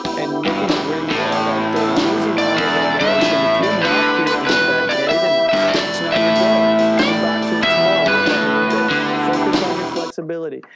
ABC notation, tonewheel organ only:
X:1
M:4/4
L:1/8
Q:"Swing" 1/4=95
K:Em
V:1 name="Tonewheel organ"
[B,EG] [B,EF] [B,EG] [B,EG] [B,EG] [B,EA] [B,EG] [B,EA] | [B,EA] [B,EG] [B,EG] [B,EG] [B,EG] [B,EG] [B,EG] [B,EG] | [B,EG] [B,EG] [B,EA] [B,EG] [B,EG] [B,EG] [B,EG] [B,EG] | [B,EG] [B,EG] [B,EA] [B,EF] [B,EG] [B,EG] [B,EG] [B,EF] |]